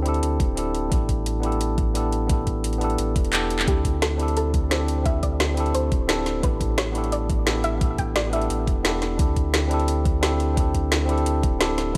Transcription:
Already playing: D2 C4 D4 E4 G4 A4
0.02 C4 D4 E4, closed hi-hat
0.07 G4 A4
0.14 closed hi-hat
0.23 D2, closed hi-hat
0.40 D1, kick, closed hi-hat
0.56 C4 D4 E4 G4 A4, closed hi-hat
0.75 closed hi-hat
0.88 A1 B3 D4 E4, kick, closed hi-hat
0.93 G4 A4
1.09 kick, closed hi-hat
1.26 closed hi-hat
1.40 B3 D4 E4, closed hi-hat
1.45 G4 A4
1.52 closed hi-hat
1.61 closed hi-hat
1.78 kick, closed hi-hat
1.94 B3 D4 E4 G4 A4, closed hi-hat
2.12 closed hi-hat
2.27 B3 D4 E4, kick, closed hi-hat
2.31 G4 A4
2.47 A1, kick, closed hi-hat
2.64 closed hi-hat
2.73 closed hi-hat
2.78 B3 D4 E4, closed hi-hat
2.83 G4 A4
2.90 closed hi-hat
2.98 A1, closed hi-hat
3.16 E1, kick, closed hi-hat
3.25 closed hi-hat
3.32 B3 D4 E4 G4 A4, clap, closed hi-hat
3.50 closed hi-hat
3.59 clap
3.64 D2 C4 D4 E4 G4, kick, closed hi-hat
3.69 G4 A4
3.85 kick, closed hi-hat
4.02 A4, snare, closed hi-hat
4.16 C4 D4 E4, closed hi-hat
4.21 G4 A4
4.28 closed hi-hat
4.37 A4, closed hi-hat
4.54 kick, closed hi-hat
4.70 C4 D4 E4 G4 A4 C5, snare, closed hi-hat
4.88 closed hi-hat
5.03 C4 D4 E4 E5, kick, closed hi-hat
5.07 G4 A4
5.23 D2 D5, kick, closed hi-hat
5.40 snare, closed hi-hat
5.54 C4 D4 E4, closed hi-hat
5.59 G4 A4
5.66 closed hi-hat
5.74 D2 C5, closed hi-hat
5.92 D1, kick, closed hi-hat
6.07 C4 D4 E4 G4 A4, snare, closed hi-hat
6.26 snare, closed hi-hat
6.40 A1 B3 D4 E4 B4, kick, closed hi-hat
6.45 G4 A4
6.61 kick, closed hi-hat
6.78 C#5, snare, closed hi-hat
6.92 B3 D4 E4, closed hi-hat
6.97 G4 A4
7.04 closed hi-hat
7.12 D5, closed hi-hat
7.30 kick, closed hi-hat
7.45 B3 D4 E4 G4 A4, snare, closed hi-hat
7.64 E5, closed hi-hat
7.78 B3 D4 E4, kick, closed hi-hat
7.83 G4 A4
7.98 A1 G5, kick, closed hi-hat
8.16 D5, snare, closed hi-hat
8.30 B3 D4 E4 E5, closed hi-hat
8.34 G4 A4
8.41 closed hi-hat
8.50 A1, closed hi-hat
8.67 E1, kick, closed hi-hat
8.83 B3 D4 E4 G4 A4, snare, closed hi-hat
9.02 snare, closed hi-hat
9.16 D2 C4 D4 E4, kick, closed hi-hat
9.20 G4 A4
9.36 kick, closed hi-hat
9.54 snare, closed hi-hat
9.68 C4 D4 E4, closed hi-hat
9.72 G4 A4
9.80 closed hi-hat
9.88 closed hi-hat
10.05 kick, closed hi-hat
10.21 C4 D4 E4 G4 A4, snare, closed hi-hat
10.40 closed hi-hat
10.54 C4 D4 E4, kick, closed hi-hat
10.58 G4 A4
10.74 D2, kick, closed hi-hat
10.92 snare, closed hi-hat
11.06 C4 D4 E4, closed hi-hat
11.10 G4 A4
11.18 closed hi-hat
11.26 D2, closed hi-hat
11.43 D1, kick, closed hi-hat
11.59 C4 D4 E4 G4 A4, snare, closed hi-hat
11.78 snare, closed hi-hat
11.92 B3 D4

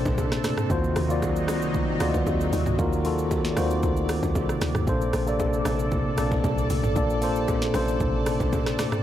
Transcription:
Already playing: A#2 C3 A#3 D4 A4 C5
0.05 A#1, kick, low bongo, shaker
0.18 kick, high bongo, shaker
0.32 cross-stick, snare, shaker
0.44 cross-stick, snare, open hi-hat, low conga, shaker
0.58 cross-stick, mid tom, shaker
0.69 D#2 D#3 F#3 A#3 D#4 F4 F#4 C5, kick, low conga, shaker
0.84 shaker
0.96 D#2, cross-stick, open hi-hat, shaker
1.08 D#3 A#3 F4 F#4 D5, shaker
1.22 kick, high bongo, shaker
1.36 shaker
1.48 C2, cross-stick, open hi-hat, low bongo, shaker
1.62 shaker
1.74 kick, low conga, shaker
1.99 D2 D#3 A#3 F4 F#4 D5, cross-stick, open hi-hat, shaker
2.14 kick, low bongo, shaker
2.27 D#2, kick, high bongo, shaker
2.41 shaker
2.53 D#2, open hi-hat, low conga, shaker
2.66 C2, mid tom, shaker
2.77 D#2 D#3 A#3 F4 F#4 A#4 D5, kick, low conga, shaker
2.93 shaker
3.04 D#3 A#3 F4 F#4 A4, open hi-hat, shaker
3.18 shaker
3.31 kick, high bongo, shaker
3.45 snare, shaker
3.56 D#2 A#3 D#4 F4 F#4 C5, cross-stick, open hi-hat, low bongo, shaker
3.71 shaker
3.83 D2, kick, low conga, shaker
3.97 shaker
4.09 cross-stick, open hi-hat, shaker
4.23 D#2, kick, low bongo, shaker
4.35 C2, kick, high bongo, shaker
4.49 cross-stick, shaker
4.61 D2, cross-stick, snare, open hi-hat, low conga, shaker
4.75 D#2, cross-stick, mid tom, shaker
4.86 A#1 A#2 A#3 D4 A4 C5, kick, low conga, shaker
5.01 shaker
5.13 A#1, cross-stick, open hi-hat, shaker
5.26 C3 A#3 D4 A4 D5, shaker
5.40 kick, high bongo, shaker
5.53 shaker
5.65 A1, cross-stick, open hi-hat, low bongo, shaker
5.79 shaker
5.92 kick, low conga, shaker
6.16 A#1 A#2 A#3 D4 A4 D5, cross-stick, open hi-hat, shaker
6.32 kick, low bongo, shaker
6.44 C2, kick, high bongo, shaker
6.58 shaker
6.70 C2, open hi-hat, low conga, shaker
6.84 A1, mid tom, shaker
6.95 A#1 A#2 A#3 D4 A4 D5, kick, low conga, shaker
7.10 shaker
7.21 A#2 A#3 D4 A4 C5, open hi-hat, shaker
7.36 shaker
7.48 kick, high bongo, shaker
7.62 snare, shaker
7.73 A#1 C3 A#3 C#4 A4 C5, cross-stick, open hi-hat, low bongo, shaker
7.81 D4
7.88 shaker
8.00 A1, kick, low conga, shaker
8.26 cross-stick, open hi-hat, shaker
8.40 A#1, kick, low bongo, shaker
8.53 kick, high bongo, shaker
8.66 cross-stick, snare, shaker
8.79 cross-stick, snare, open hi-hat, low conga, shaker
8.92 cross-stick, mid tom, shaker

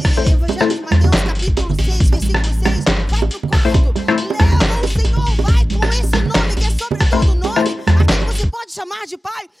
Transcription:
0.05 kick, cross-stick, open hi-hat
0.17 A3 E4 C5, high bongo
0.27 kick, closed hi-hat
0.48 closed hi-hat, high bongo, high conga
0.61 A3 E4 C5, cross-stick
0.70 closed hi-hat, high bongo
0.91 E2, cross-stick, closed hi-hat, high conga
1.04 high bongo, low conga
1.13 G1, snare, clap, closed hi-hat
1.26 closed hi-hat, high bongo
1.35 closed hi-hat
1.39 closed hi-hat
1.43 closed hi-hat
1.48 kick
1.57 closed hi-hat, high bongo
1.70 low conga
1.79 A1, open hi-hat, high bongo
2.00 A1, kick, closed hi-hat
2.13 high bongo
2.22 closed hi-hat, high conga
2.34 cross-stick, high bongo
2.44 closed hi-hat
2.66 cross-stick, closed hi-hat, high bongo, high conga
2.78 low conga
2.87 G1, snare, clap, closed hi-hat, high bongo
3.00 closed hi-hat
3.09 A1, closed hi-hat
3.13 closed hi-hat
3.16 closed hi-hat
3.22 high bongo
3.31 closed hi-hat
3.43 high bongo, low conga
3.53 kick, cross-stick, open hi-hat
3.65 A3 E4 C5
3.74 kick, closed hi-hat, high bongo
3.96 closed hi-hat, high bongo, high conga
4.08 A3 E4 C5, cross-stick
4.18 closed hi-hat
4.30 high bongo
4.40 E2, kick, cross-stick, closed hi-hat, high conga
4.52 high bongo, low conga
4.61 G1, snare, clap, closed hi-hat
4.74 closed hi-hat
4.83 closed hi-hat, high bongo
4.87 closed hi-hat
4.90 closed hi-hat
4.95 kick
5.04 A1, closed hi-hat, high bongo
5.16 low conga
5.26 A1, open hi-hat
5.39 high bongo
5.48 A1, kick, closed hi-hat, high bongo
5.70 closed hi-hat, high conga
5.82 cross-stick, high bongo
5.92 closed hi-hat
6.03 high bongo
6.13 cross-stick, closed hi-hat, high conga
6.26 low conga
6.35 G1, snare, clap, closed hi-hat, high bongo
6.47 closed hi-hat
6.57 A1, closed hi-hat, high bongo
6.61 closed hi-hat
6.64 closed hi-hat
6.79 closed hi-hat
6.91 high bongo, low conga
7.00 kick, cross-stick, open hi-hat
7.13 A3 E4 C5, high bongo
7.22 kick, closed hi-hat
7.44 closed hi-hat, high bongo, high conga
7.56 A3 E4 C5, cross-stick
7.66 closed hi-hat, high bongo
7.87 E2, cross-stick, closed hi-hat, high conga
8.00 high bongo, low conga
8.09 G1, snare, clap, closed hi-hat
8.22 closed hi-hat, high bongo
8.31 closed hi-hat
8.35 closed hi-hat
8.38 closed hi-hat
8.43 kick

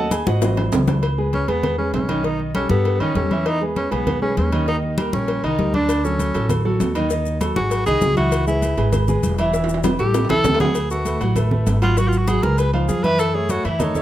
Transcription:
Already playing: D#2 A4 D#5 F#5 A5
0.11 G#4 G#5, cowbell, high conga, low agogo, maracas
0.27 G#1 F#4 C5 D#5 F#5, cowbell, high bongo, high conga, maracas
0.41 E3 F#3 C4, cowbell, high bongo, high timbale, low agogo, maracas
0.57 low bongo, high conga, high timbale, low agogo
0.72 C#2, cowbell, high conga, low timbale, maracas
0.87 low bongo, high conga, low timbale, low agogo, maracas
1.03 cowbell, high conga, low agogo
1.18 G#3 G#4 B4, high conga
1.33 C#4, cowbell, high conga, low agogo
1.48 E2 G#3 B3 G#4 B4, cowbell, high conga, low agogo
1.63 cowbell, high conga, low conga, low agogo
1.78 G#3 C#4 G#4 B4, high conga
1.94 B1 C#4, cowbell, high conga, low timbale, low agogo
2.09 D#3 D#4 D#5, cowbell, high conga, low agogo
2.24 D#3 D#4 D#5, cowbell, high conga
2.39 high conga
2.55 G3 C#4 G4 A4, cowbell, high conga, low agogo
2.69 G2 G3 B3 G4 A4, cowbell, high conga
2.85 cowbell, high conga, low agogo
3.00 F2 D#3 C#4 D#4 D#5, high conga, low agogo
3.15 E2 G3 C#4 G4 A4, cowbell, high conga
3.31 E3 E4 E5, high conga, low agogo
3.46 D#4, cowbell, high conga, low agogo
3.61 G#3 G#4 B4, high conga
3.76 C#4, cowbell, high conga, low agogo
3.91 B1 G#3 B3 G#4 B4, cowbell, high conga, low agogo
4.07 cowbell, high conga, low conga, low agogo
4.22 G#3 C#4 G#4 B4, high conga
4.37 D#2 C#4, cowbell, high conga, low agogo
4.52 D#3 D#4 D#5, cowbell, high conga, low agogo
4.67 D#3 D#4 D#5, cowbell, high conga
4.83 high conga
4.98 G3 G4 A#4, cowbell, high conga, low agogo
5.13 A#1 G3 C#4 G4 A#4, cowbell, high conga
5.28 cowbell, high conga, low agogo
5.43 C2 D#3 D#4 D#5, high conga, low agogo
5.58 D2 G3 G4 A#4, cowbell, high conga
5.73 D3 D4 D5, high conga, low agogo
5.89 cowbell, high conga, low agogo, maracas
6.04 F#3 C#4 F#4 A4, high conga, maracas
6.19 cowbell, high conga, low agogo, maracas
6.34 A1 F#3 F#4 A4, cowbell, high conga, low agogo, maracas
6.49 cowbell, high conga, low conga, low agogo, maracas
6.65 F#3 F#4 A4, high conga
6.80 D#2, cowbell, high conga, low timbale, low agogo, maracas
6.95 D#3 D#4 D#5, cowbell, low agogo, maracas
7.10 D#3 D#4 D#5, cowbell, maracas
7.26 high conga, maracas
7.41 F#3 F#4 A4, cowbell, high conga, low agogo, maracas
7.56 G#1 F#3 F#4 G#4, cowbell, high conga, maracas
7.71 cowbell, high conga, low agogo, maracas
7.86 C2 D#3 D#4 G#4 D#5, high conga, low agogo, maracas
8.01 C#2 F#3 F#4 G#4, cowbell, high conga, low timbale, maracas
8.17 E3 E4 F#4 E5, high conga, low agogo, maracas
8.32 cowbell, high conga, low agogo, maracas
8.47 G#3 E4 G#4 B4, high conga, maracas
8.62 cowbell, high conga, low agogo, maracas
8.77 G#1 G#3 G#4 B4, cowbell, high conga, low agogo, maracas
8.93 cowbell, high conga, low conga, low agogo, maracas
9.08 G#3 G#4 B4, high conga, low conga, maracas
9.23 E1, cowbell, high conga, low agogo, maracas
9.38 E3 E4 E5, cowbell, high conga, low agogo, maracas
9.53 E3 E4 E5, cowbell, high conga, high timbale, maracas
9.64 high timbale
9.69 high conga, maracas
9.74 high timbale
9.84 G3 G4 B4, cowbell, high bongo, high conga, low timbale, low agogo, maracas
9.99 A1 G3 G4 A4, cowbell, maracas
10.14 cowbell, high bongo, low timbale, low agogo, maracas
10.25 low timbale
10.29 B1 E3 E4 A4 E5, low bongo, low conga, low agogo
10.44 D2 G3 G4 A4, cowbell, low bongo, low conga, low timbale, maracas
10.55 low timbale
10.60 F#3 F#4 G#4 F#5, low bongo, low conga, low agogo, maracas
10.65 low timbale
10.75 cowbell, low agogo, maracas
10.90 A3 F#4 A4 B4, high conga, maracas
11.05 A3 A4 B4, cowbell, high conga, low agogo, maracas
11.20 A1 F#3 F#4 F#5, cowbell, high conga, low agogo, maracas
11.36 A3 A4 B4, cowbell, high conga, low conga, low agogo, maracas
11.51 A3 A4 B4, high conga, low conga
11.67 G#1, cowbell, high conga, low timbale, low agogo, maracas
11.82 F#3 F4 F#4 F#5, cowbell, low agogo, maracas
11.97 F#3 F#4 F#5, cowbell, high conga, maracas
12.08 F4
12.12 high conga, maracas
12.18 F#4
12.28 F#3 F#4 G#4 F#5, cowbell, high conga, low agogo, maracas
12.43 C#2 G#3 G#4 A#4 B4, cowbell, high conga, maracas
12.58 B4, cowbell, high conga, low agogo, maracas
12.73 F3 D#4 F4 F5, high conga, low agogo
12.88 F#2 F3 F4 G#4 F5, cowbell, high conga, maracas
13.03 E3 E4 B4 E5, high conga, low agogo, maracas
13.19 A4, cowbell, high conga, low agogo, maracas
13.34 A3 G#4 A4 C#5, high conga
13.49 A3 F#4 A4 C#5, cowbell, high conga, low agogo, maracas
13.64 F#2 E3 E4 E5, cowbell, high conga, low agogo, maracas
13.80 A3 D#4 A4 C#5, cowbell, high conga, low conga, low agogo, maracas
13.95 A3 A4 C#5, high conga, low conga, maracas

